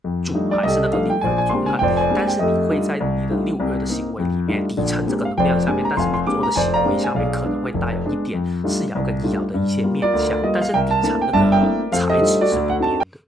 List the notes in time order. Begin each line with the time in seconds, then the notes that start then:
0.04 F2
0.34 F3 G3 A3 D4 D#4
0.51 D5
0.63 C2 G4 A4 D#5
0.92 F3 G3 A3 D4 D#4 F5
1.10 G5
1.21 A#1 C5 D5 G#5
1.38 G#5
1.49 G#3 A#3 C4 D4 G4 C6
1.66 G#5
1.79 F1 F2 G5
1.83 C5 D5
1.97 G#5
2.01 C5 D5
2.10 G#3 A#3 C4 D4 G4
2.27 G5
2.39 F2 A3 G4 A4 D#5
2.70 G3 A3 D4 D#4 F4
3.00 C2
3.30 G3 A3 D4 D#4 F4
3.60 C2 C3
3.89 A#3 C4 D#4
4.19 F2
4.48 G3 A3 D4 D#4 F4
4.77 A#1 D3
5.07 G#3 A#3 C4 D4 G4
5.25 F5
5.37 F1 F2 C5 D5 G5
5.67 G#3 A#3 C4 D4 G4 G#5
5.85 A#5
5.97 F1 F2 F5 G#5 C6
6.14 C6
6.26 G#3 A#3 C4 D4 G4 D6
6.43 A#5
6.56 F1 C5 D5 G#5
6.74 D5 F5 A#5
6.85 G#3 A#3 C4 D4 G4
7.04 G#5
7.15 B1 G#4 D5 F5
7.44 G#3 B3 D4
7.74 F1
8.05 G#3 B3 D4
8.33 F2
8.64 G3 A3 D4 D#4 F4
8.95 C2
9.23 G3 A3 D4 D#4 F4
9.54 G2
9.83 G3 A#3 F4
10.02 F4 A#4 D5
10.13 D2
10.42 G3 A#3 F4 D#5
10.61 F5
10.74 C2 A#4 E5 G5
10.91 A5
11.02 A3 A#3 C4 D4 E4 A5
11.22 G5
11.33 G1 G2 D5 E5 A5
11.52 A#4 E5 G5
11.62 A3 A#3 C4 D4 E4
11.92 F2 A4 C5 F5
12.10 G4 A4 D#5
12.21 G3 A3 D4 D#4 F4
12.41 F#4 A4 D5
12.52 D2
12.70 F#5
12.79 C4 D4 D#4 F#4 A5
13.00 G5